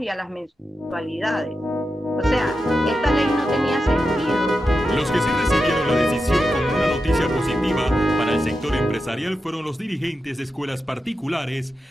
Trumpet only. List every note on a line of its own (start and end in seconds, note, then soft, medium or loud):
2.23 2.38 A#4 medium
2.36 2.48 B4 medium
2.46 2.53 A#4 medium
2.52 2.55 G#4 medium
2.52 2.59 A#4 medium
2.58 2.71 G#4 medium
2.69 2.91 B4 medium
2.89 3.08 A#4 medium
3.06 3.27 G#4 loud
3.26 3.48 G4 medium
3.46 3.89 G#4 medium
3.88 3.97 A#4 medium
3.96 4.07 B4 medium
4.05 4.18 A#4 medium
4.17 4.26 G#4 medium
4.24 4.45 B4 loud
4.47 4.56 B4 medium
4.65 4.87 G#4 medium
4.85 5.02 A#4 medium
5.01 5.08 C#5 medium
5.07 5.47 B4 loud
5.50 5.63 C#5 loud
5.61 5.71 D#5 medium
5.70 5.85 C#5 medium
5.83 5.92 B4 medium
5.91 6.10 D#5 loud
6.31 6.42 C#5 loud
6.40 6.54 D#5 medium
6.53 6.64 C#5 medium
6.63 6.74 B4 medium
6.73 6.91 D#5 loud
7.12 7.24 A#4 loud
7.22 7.28 B4 medium
7.28 7.39 A#4 medium
7.38 7.69 G#4 medium
7.69 7.88 A#4 medium
7.90 8.47 G#4 medium
8.69 8.89 G#4 medium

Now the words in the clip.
y a las mensualidades. O sea, esta ley no tenía sentido. Los que sí recibieron la decisión como una noticia positiva para el sector empresarial fueron los dirigentes de escuelas particulares,